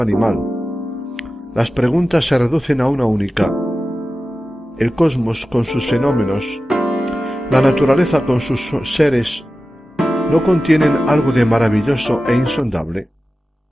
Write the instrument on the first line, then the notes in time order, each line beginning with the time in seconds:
grand piano
0.12 G3 A3 C4 D4 F4
3.40 F3 A3 C4 D4 E4
5.68 C4 A4
5.88 D4 B4
6.09 C4 A4
6.70 G3 A3 C4 D4 F4
7.52 G3 A3 C4 D4 G4
9.99 F3 A3 C4 D4 E4
10.81 F3 A3 C4 D4 E4
12.05 F4 D5
12.25 E4 C5
12.46 D4 B4